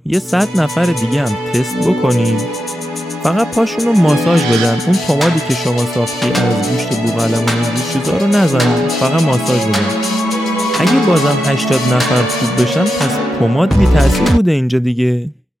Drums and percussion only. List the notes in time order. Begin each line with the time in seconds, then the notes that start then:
0.13 shaker
0.28 shaker
0.40 shaker
0.55 shaker
0.69 shaker
0.84 shaker
0.97 shaker
1.12 shaker
1.26 shaker
1.54 shaker
1.69 shaker
1.82 shaker
2.11 shaker
2.25 shaker
2.39 shaker
2.54 shaker
2.67 shaker
2.81 shaker
2.96 shaker
3.10 shaker
3.24 shaker
3.39 shaker
3.53 shaker
3.80 shaker
3.95 shaker
4.08 shaker
4.37 shaker
4.52 shaker
4.65 closed hi-hat, shaker
4.80 closed hi-hat, shaker
4.93 open hi-hat, shaker
5.08 closed hi-hat, shaker
5.22 clap, closed hi-hat, shaker
5.37 closed hi-hat, shaker
5.50 open hi-hat, shaker
5.66 closed hi-hat, shaker
5.78 closed hi-hat, shaker
5.93 closed hi-hat
6.07 open hi-hat, shaker
6.22 clap, closed hi-hat, shaker
6.35 clap, closed hi-hat, shaker
6.51 closed hi-hat
6.63 open hi-hat, shaker
6.79 closed hi-hat, shaker
6.91 closed hi-hat, shaker
7.07 closed hi-hat, shaker
7.19 open hi-hat, shaker
7.35 closed hi-hat, shaker
7.48 clap, closed hi-hat, shaker
7.63 closed hi-hat, shaker
7.76 open hi-hat, shaker
7.91 closed hi-hat, shaker
8.04 closed hi-hat, shaker
8.20 closed hi-hat
8.32 open hi-hat, shaker
8.48 closed hi-hat, shaker
8.60 clap, closed hi-hat, shaker
8.77 closed hi-hat
8.89 open hi-hat, shaker
9.05 closed hi-hat, shaker
9.18 closed hi-hat, shaker
9.33 closed hi-hat, shaker
9.46 open hi-hat, shaker
9.61 closed hi-hat, shaker
9.74 clap, closed hi-hat, shaker
9.90 closed hi-hat, shaker
10.03 open hi-hat, shaker
10.17 closed hi-hat, shaker
10.31 closed hi-hat, shaker
10.46 closed hi-hat
10.59 open hi-hat, shaker
10.74 clap, closed hi-hat, shaker
10.87 clap, closed hi-hat, shaker
11.03 closed hi-hat
11.16 open hi-hat, shaker
11.31 closed hi-hat, shaker
11.44 closed hi-hat, shaker
11.59 closed hi-hat, shaker
11.72 open hi-hat, shaker
11.88 closed hi-hat, shaker
12.01 clap, closed hi-hat, shaker
12.16 closed hi-hat, shaker
12.30 open hi-hat, shaker
12.44 closed hi-hat, shaker
12.58 closed hi-hat, shaker
12.72 closed hi-hat
12.86 open hi-hat, shaker
13.01 clap, closed hi-hat, shaker
13.71 kick, closed hi-hat, crash, shaker
13.86 closed hi-hat, shaker
13.99 open hi-hat, shaker
14.14 finger snap, closed hi-hat, shaker
14.27 kick, clap, closed hi-hat, shaker